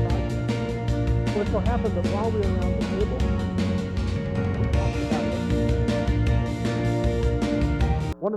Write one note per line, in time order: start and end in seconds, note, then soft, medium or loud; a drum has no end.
0.00 0.87 D4 medium
0.00 0.29 F4 medium
0.00 0.49 A#4 medium
0.09 0.27 A#1 loud
0.09 0.29 A#2 medium
0.09 0.29 F3 medium
0.09 0.29 A#3 medium
0.09 0.29 D4 medium
0.09 0.28 F4 medium
0.09 0.27 A#4 medium
0.09 kick loud
0.09 closed hi-hat medium
0.28 0.63 A#1 medium
0.28 0.48 A#3 medium
0.28 0.48 D4 medium
0.28 0.48 F4 medium
0.28 0.48 A#4 medium
0.28 closed hi-hat medium
0.48 0.68 A#2 medium
0.48 0.68 F3 medium
0.48 0.68 A#3 medium
0.48 0.68 D4 medium
0.48 0.67 F4 medium
0.48 0.66 A#4 medium
0.48 snare loud
0.48 closed hi-hat medium
0.67 0.85 A#1 medium
0.67 0.86 A#3 soft
0.67 0.87 D4 soft
0.67 0.88 F4 soft
0.67 0.87 A#4 medium
0.67 closed hi-hat medium
0.87 1.04 A#2 loud
0.87 1.26 A#3 medium
0.87 1.26 D4 medium
0.87 1.26 F4 medium
0.87 1.27 A#4 medium
0.87 kick medium
0.87 closed hi-hat medium
1.07 1.40 A#1 medium
1.07 2.03 A#4 medium
1.07 kick medium
1.07 closed hi-hat medium
1.26 1.45 A#2 medium
1.26 1.46 F3 medium
1.26 1.46 A#3 medium
1.26 1.46 D4 medium
1.26 1.36 D#4 medium
1.26 1.46 F4 medium
1.26 1.44 A#4 medium
1.26 snare loud
1.26 closed hi-hat medium
1.36 1.50 F4 medium
1.46 1.79 F#1 loud
1.46 1.65 F#3 medium
1.46 1.66 C#4 soft
1.46 1.66 F#4 medium
1.46 1.65 A#4 medium
1.46 kick medium
1.46 closed hi-hat medium
1.66 1.85 F#3 medium
1.66 1.85 G#3 medium
1.66 1.85 C#4 medium
1.66 1.85 F#4 medium
1.66 1.83 A#4 medium
1.66 kick loud
1.66 closed hi-hat medium
1.84 2.18 F#1 medium
1.84 2.03 C#4 soft
1.84 2.03 F#4 medium
1.84 2.04 A#4 medium
1.84 closed hi-hat medium
2.03 2.23 F#3 medium
2.03 2.23 G#3 medium
2.03 2.23 C#4 medium
2.03 2.23 F#4 medium
2.03 2.21 A#4 medium
2.03 2.61 C#5 medium
2.03 snare loud
2.03 closed hi-hat medium
2.23 2.40 F#1 medium
2.23 2.42 C#4 soft
2.23 2.43 F#4 medium
2.23 2.42 A#4 medium
2.23 closed hi-hat medium
2.42 2.59 F#2 loud
2.42 2.81 G#3 medium
2.42 3.96 A#3 medium
2.42 2.81 C#4 medium
2.42 2.82 F#4 medium
2.42 2.84 A#4 medium
2.42 kick medium
2.42 closed hi-hat medium
2.62 2.95 G#1 medium
2.62 2.99 C#5 medium
2.62 kick medium
2.62 closed hi-hat medium
2.81 3.01 F#3 medium
2.81 3.01 G#3 medium
2.81 3.01 C#4 medium
2.81 3.01 F#4 medium
2.81 2.99 A#4 medium
2.81 snare loud
2.81 closed hi-hat medium
3.00 3.17 F1 medium
3.00 3.20 C#4 soft
3.00 3.20 F#4 medium
3.00 3.20 A#4 medium
3.00 3.57 C#5 medium
3.00 kick medium
3.00 closed hi-hat medium
3.19 3.36 F#1 medium
3.19 3.39 F#3 medium
3.19 3.39 G#3 medium
3.19 3.39 C#4 medium
3.19 3.39 F#4 medium
3.19 3.38 A#4 medium
3.19 kick loud
3.19 closed hi-hat medium
3.39 3.56 F#1 medium
3.39 3.58 C#4 soft
3.39 3.59 F#4 medium
3.39 3.58 A#4 medium
3.39 closed hi-hat medium
3.58 3.75 F#1 medium
3.58 3.77 F#3 medium
3.58 3.78 G#3 medium
3.58 3.78 C#4 medium
3.58 3.78 F#4 medium
3.58 3.76 A#4 loud
3.58 4.15 C#5 medium
3.58 snare loud
3.58 closed hi-hat medium
3.77 3.94 F#1 medium
3.77 3.96 C#4 soft
3.77 3.97 F#4 soft
3.77 3.97 A#4 medium
3.77 closed hi-hat medium
3.96 4.13 F#2 loud
3.96 4.34 G#3 medium
3.96 4.92 A#3 medium
3.96 4.35 C#4 medium
3.96 4.35 F#4 medium
3.96 4.37 A#4 medium
3.96 kick medium
3.96 snare medium
4.06 snare medium
4.16 4.49 F#1 medium
4.16 4.52 C#5 medium
4.16 high tom medium
4.26 high tom medium
4.35 4.54 F#3 medium
4.35 4.54 G#3 medium
4.35 4.55 C#4 medium
4.35 4.54 F#4 medium
4.35 4.53 A#4 medium
4.35 mid tom medium
4.45 mid tom medium
4.54 4.71 G#1 medium
4.54 4.74 C#4 soft
4.54 4.74 F#4 medium
4.54 4.73 A#4 medium
4.54 4.74 C#5 medium
4.54 floor tom medium
4.64 floor tom medium
4.73 4.90 A#1 loud
4.73 4.92 A#2 medium
4.73 4.93 F3 medium
4.73 4.93 A#3 medium
4.73 4.93 D4 medium
4.73 4.93 F4 loud
4.73 4.91 A#4 medium
4.73 kick loud
4.73 crash loud
4.92 5.26 A#1 medium
4.92 5.12 A#3 medium
4.92 5.13 D4 soft
4.92 5.12 F4 medium
4.92 5.12 A#4 medium
4.92 hi-hat pedal medium
4.92 open hi-hat medium
5.11 5.50 A#2 medium
5.11 5.51 F3 medium
5.11 5.49 A#3 medium
5.11 5.49 D4 medium
5.11 5.51 F4 medium
5.11 5.52 A#4 loud
5.11 snare loud
5.11 clap medium
5.11 hi-hat pedal medium
5.11 open hi-hat medium
5.31 5.48 F2 medium
5.31 5.87 D4 medium
5.31 hi-hat pedal medium
5.31 open hi-hat medium
5.50 5.67 A#2 loud
5.50 5.69 A#3 medium
5.50 5.69 D4 medium
5.50 5.68 F4 medium
5.50 5.67 A#4 medium
5.50 kick medium
5.50 hi-hat pedal medium
5.50 open hi-hat loud
5.68 6.02 A#1 medium
5.68 5.88 A#3 soft
5.68 5.89 D4 soft
5.68 5.79 D#4 medium
5.68 5.89 F4 medium
5.68 5.88 A#4 medium
5.68 kick medium
5.68 clap medium
5.68 hi-hat pedal medium
5.68 open hi-hat medium
5.79 6.06 F4 soft
5.88 6.08 A#2 medium
5.88 6.08 F3 medium
5.88 6.08 A#3 medium
5.88 6.08 D4 medium
5.88 6.07 F4 loud
5.88 6.06 A#4 medium
5.88 snare loud
5.88 clap medium
5.88 hi-hat pedal medium
5.88 open hi-hat loud
6.07 6.24 A1 medium
6.07 6.26 A#3 soft
6.07 6.26 D4 medium
6.07 6.27 F4 medium
6.07 6.27 A#4 medium
6.07 kick medium
6.07 hi-hat pedal medium
6.07 open hi-hat medium
6.26 6.43 A#1 loud
6.26 6.46 A#2 medium
6.26 6.46 F3 medium
6.26 6.46 A#3 loud
6.26 6.46 D4 loud
6.26 6.45 F4 medium
6.26 6.44 A#4 loud
6.26 kick loud
6.26 hi-hat pedal medium
6.26 open hi-hat medium
6.45 6.79 A#1 loud
6.45 6.65 D4 medium
6.45 6.65 F4 medium
6.45 6.65 A#4 medium
6.45 hi-hat pedal medium
6.45 open hi-hat medium
6.64 7.03 A#2 medium
6.64 7.04 F3 medium
6.64 7.03 A#3 medium
6.64 7.03 D4 loud
6.64 7.04 F4 loud
6.64 7.06 A#4 medium
6.64 snare loud
6.64 clap loud
6.64 hi-hat pedal medium
6.64 open hi-hat medium
6.84 7.01 A#1 loud
6.84 7.41 D4 medium
6.84 hi-hat pedal medium
6.84 open hi-hat medium
7.03 7.20 A#2 loud
7.03 7.23 A#3 medium
7.03 7.23 D4 medium
7.03 7.22 F4 medium
7.03 7.21 A#4 medium
7.03 kick medium
7.03 hi-hat pedal medium
7.03 open hi-hat medium
7.22 7.55 A#1 medium
7.22 7.41 A#3 soft
7.22 7.42 D4 medium
7.22 7.42 F4 medium
7.22 7.42 A#4 medium
7.22 kick medium
7.22 clap medium
7.22 hi-hat pedal medium
7.22 open hi-hat medium
7.41 7.61 A#2 medium
7.41 7.61 F3 medium
7.41 7.61 A#3 medium
7.41 7.61 D4 medium
7.41 7.60 F4 medium
7.41 7.58 A#4 medium
7.41 snare loud
7.41 clap medium
7.41 hi-hat pedal medium
7.41 open hi-hat loud
7.60 7.78 D2 medium
7.60 7.79 A#3 soft
7.60 7.81 D4 medium
7.60 7.80 F4 medium
7.60 7.80 A#4 medium
7.60 kick medium
7.60 hi-hat pedal medium
7.60 open hi-hat medium
7.79 7.97 D#2 loud
7.79 7.99 D#3 medium
7.79 8.00 A#3 medium
7.79 8.00 D#4 medium
7.79 7.99 G4 loud
7.79 7.97 A#4 loud
7.79 kick loud
7.79 hi-hat pedal medium
7.79 open hi-hat loud
7.99 8.12 D#2 medium
7.99 8.12 D#4 medium
7.99 8.12 G4 medium
7.99 8.12 A#4 medium
7.99 hi-hat pedal medium
7.99 open hi-hat medium